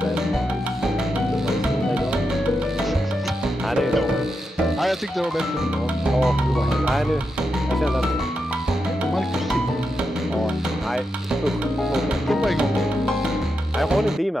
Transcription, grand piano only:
0.01 F#3 G3 D4 B4
0.17 D5
0.33 F#5
0.49 G5
0.65 F#5
0.82 G5
0.98 E5
1.15 C3 G3 B3 F#5
1.32 A4
1.49 C5
1.65 E5
1.82 E3 F#3 C4 F#5
1.99 E5
2.15 D5
2.31 C#5
2.46 E3 A3 B3 B4
2.63 D5
2.79 E5
2.96 C#5
3.12 D5
3.28 G5
3.77 A4 B4 D5
3.93 A4 B4 D5
4.09 A4 B4 D5
4.59 C5 D5 E5
5.09 F#5
5.18 A5
5.31 C6
5.42 E6
5.56 G3 B3 C4 D4 D6
5.73 C6
5.89 E5
6.06 G5
6.23 B5
6.39 A#5
6.55 F3 B3 D#4 C#6
6.71 D#6
6.88 C6
7.05 C#6
7.53 A#5
7.70 F#3 B3 D4 E4 B5
7.86 D6
8.03 E6
8.20 C#6
8.37 D6
8.51 B5
8.69 G5
8.86 E5
9.01 A3 C4 E4 F#5
9.17 G#5
9.35 A5
9.50 B5
9.68 A3 C4 D#4 A5
10.33 G3 D4 F#4
11.62 G#3 C4 C#4 D#4
11.78 G#4 D#5 F5 G#5
12.26 F3 G3 C#4 A#4 D#5 G5 A#5
12.59 G4 C#5 D#5 G5
12.76 G#4 C5 D#5 G#5
12.93 G3 A#3 C4
13.08 C5 G5 G#5 C6
13.74 G#4 C5 D#5 G#5

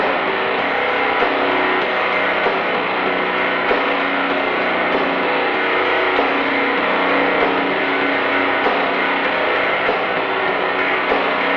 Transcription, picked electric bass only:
Already playing: A1
0.58 F#1
1.19 D1
1.82 B0
2.12 F#1
2.44 A1
3.06 F#1
3.68 D1
4.30 B0
4.60 F#1
4.91 A1
5.54 F#1
6.14 D1
6.77 B0
7.08 F#1
7.40 A1
8.01 F#1
8.62 D1
9.24 B0
9.55 F#1
9.86 A1
10.47 F#1
11.09 D1

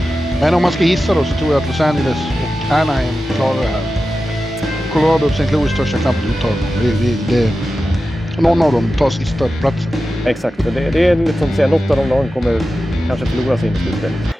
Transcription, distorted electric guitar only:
0.00 E2 B2 E3
0.64 E2 B2 E3
0.98 E2 B2 E3
1.31 E2 B2 E3
1.97 E2 B2 E3
2.30 A2 E3 A3
2.63 A2 E3 A3
3.30 A2 E3 A3
3.62 A2 E3 A3
3.96 A2 E3 A3
4.62 A2 E3 A3
4.95 A2 E3 A3
5.28 G2 D3 G3
5.95 G2 D3 G3
6.28 G2 D3 G3
6.62 G2 D3 G3
7.28 G2 D3 G3
7.61 G2 D3 G3
13.25 A2 E3
13.42 A2 E3
13.58 A2 E3
13.74 F3 C4
13.92 A2 E3
14.08 A2 E3
14.24 A2 E3

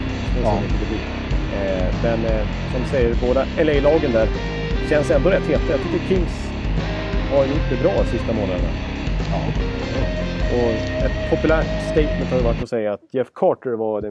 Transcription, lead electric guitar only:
3.76 G4
3.95 F4
4.15 G4
4.35 A#4
4.75 G4
6.79 G4 D#5
6.99 G4 D#5
7.19 D#4 C5
7.39 D#4 C5
7.60 C5
9.61 A#4
9.82 C5
10.03 D#5
10.22 C5
10.43 D#5

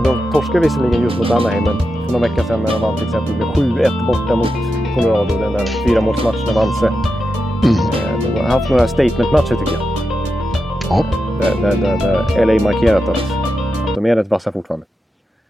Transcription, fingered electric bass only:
0.05 D2
0.64 D2
0.92 F2
1.80 E2
2.38 E2
3.55 F2
4.14 C2
5.00 F2
5.29 C2
5.87 C2
7.04 G1
7.63 D2
8.50 F1
8.79 E1
9.37 E1
10.54 F1
11.12 C2
12.00 F1
12.29 C2
12.87 C2

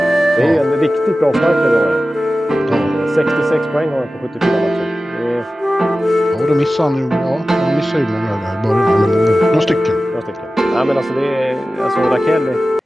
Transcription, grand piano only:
Already playing: F3 A3 C4 E4 G4 A4
1.34 D3 A#3 C4 D#4
1.42 E4
2.49 D3 A#3 C4 G4
2.71 D3 A#3 C4 D4
3.26 D3 A#3 C4 D4
4.41 F3 A3 E4 G4
5.79 F3 A3 E4 A4
7.11 F3 A3 E4 A4
7.48 F3 A3 E4 A4
8.87 F3 A3 E4 G4
9.41 F3 A3 E4 A4
10.57 G3 A#3 C4 F4 A4
11.95 G3 A#3 C4 F4 G#4
12.03 A4

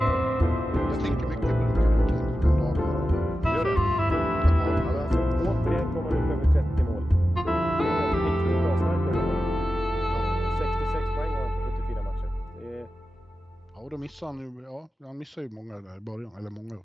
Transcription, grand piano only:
0.40 B2 E4 F4 A4 C5
0.74 E3 A3 D4 G4 C5
1.42 E3 A3 D4 G4 B4
1.75 F3 A#3 D#4 G#4 C5
1.98 E3 A3 D4 G4 B4
2.44 B2 F3 E4 A4 C5
2.77 D3 G3 C4 F4 A4
3.12 G3 C4 F4 B4 D5
4.11 E3 A3 D4 G4 B4
4.65 E3 A3 D4 G4 B4
5.10 B2 F3 E4 A4 C5
5.66 D3 G3 C4 F4 A4
6.10 E3 A3 D4 G4 B4
7.45 D3 F3 G3 C4 A4
7.79 E3 A3 D4 G4 B4
8.46 B2 F3 E4 A4 C5
8.80 D3 G3 C4 F4 A4
9.08 F2 F3
9.14 E4 G4
9.20 A4

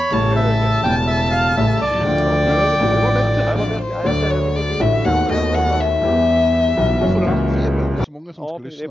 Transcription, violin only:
Already playing: B5
0.12 A5
2.06 G5
3.56 D5
3.81 C5
4.06 D5
4.31 C#5
4.56 D5
4.81 E5
5.05 F#5
5.32 D#5
5.55 F#5
5.80 E5
8.00 D5

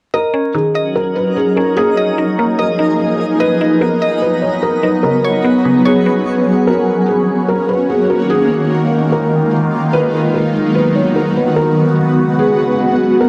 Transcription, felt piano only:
0.14 A#4
0.55 G#4
0.96 A#4
1.16 B4
1.37 G#4
1.56 A#4
1.76 G#4
2.59 A#4
3.40 B4
3.81 A#4
4.22 B4
4.42 C#5
4.63 A#4
4.83 B4
5.03 A#4
5.86 G#4
6.67 A#4
7.08 G#4
7.48 A#4
7.69 B4
7.90 G#4
8.10 A#4
8.30 G#4
9.12 A#4
9.93 B4
10.34 A#4
10.75 B4
10.95 C#5
11.16 A#4
11.36 B4
11.56 A#4
12.39 G#4
13.21 A#4

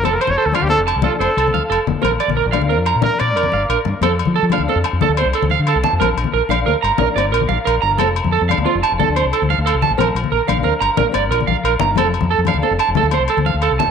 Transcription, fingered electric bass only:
0.04 F1
0.28 F1
0.46 D2
0.62 D2
0.78 F1
0.96 C2
1.20 F1
1.37 C2
1.53 D2
1.70 F1
1.86 F1
2.03 A#1
2.28 A#1
2.46 A#1
2.61 D2
2.79 F2
2.96 A#2
3.21 A#2
3.36 F2
3.53 G1
3.69 A#1
3.85 G2
4.01 F2
4.27 F3
4.42 F3
4.59 D2
4.75 F2
4.93 F2
5.09 D2
5.25 C2
5.42 D2
5.59 D3
5.75 C2
5.93 F2
6.00 A#1
6.17 A#1
6.33 A#1
6.49 A#1
6.66 D2
6.83 G1
6.99 A#1
7.16 G1
7.33 A#1
7.50 A#1
7.67 A#1
7.83 G1
8.00 F1
8.24 F2
8.41 F2
8.57 D2
8.75 F1
8.91 F1
9.09 D2
9.25 C2
9.42 D2
9.58 D2
9.74 C2
9.90 A1
9.99 A#1
10.15 A#1
10.32 A#1
10.48 A#1
10.65 D2
10.81 G1
10.98 A#1
11.14 G1
11.30 A#1
11.48 A#1
11.64 A#1
11.80 G1
11.97 F1
12.22 F2
12.38 F2
12.54 D2
12.71 F1
12.88 F1
13.03 D2
13.20 C2
13.37 D2
13.54 D2
13.71 C2
13.87 F1

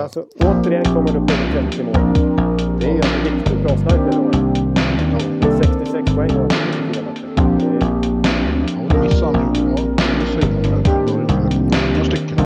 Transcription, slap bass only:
0.41 A#1
0.85 A#1
1.51 D2
1.94 A#1
2.38 A#1
3.46 G1
3.69 G1
4.33 C2
4.99 D#2
5.42 C2
6.07 G1
6.29 C2
7.38 A#1
7.81 A#1
8.47 D2
8.90 A#1
9.11 muted slap bass stroke
9.34 A#1
10.42 G1
10.64 G1
11.29 C2
11.95 D#2
12.38 C2

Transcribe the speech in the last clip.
alltså, återigen kommer han upp över 30 mål. Det är Ja. en riktigt bra sniper vi har här. Ja. Eh, 66 poäng har han på 74 matcher. Det är ja, då missar han ju, ja, han missar ju många där i början, eller många, några stycken.